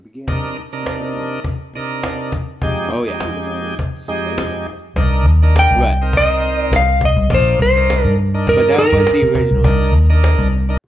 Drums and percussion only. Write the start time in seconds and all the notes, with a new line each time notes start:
0.28 cajon bass
0.57 cajon slap
0.86 cajon slap
1.15 cajon slap
1.44 cajon bass, cajon slap
1.74 cajon slap
2.03 cajon slap
2.32 cajon bass
2.62 cajon bass
2.91 cajon slap
3.20 cajon slap
3.49 cajon slap
3.79 cajon bass
4.08 cajon slap
4.38 cajon slap
4.66 cajon slap
4.96 cajon bass
5.13 cajon slap
5.26 cajon slap
5.56 cajon slap
5.84 cajon slap
6.13 cajon bass, cajon slap
6.43 cajon slap
6.73 cajon slap
7.01 cajon bass
7.30 cajon bass
7.60 cajon slap
7.90 cajon slap
8.18 cajon slap
8.47 cajon bass
8.64 cajon slap
8.77 cajon slap
9.07 cajon slap
9.35 cajon bass
9.64 cajon bass
9.95 cajon slap
10.24 cajon slap
10.53 cajon slap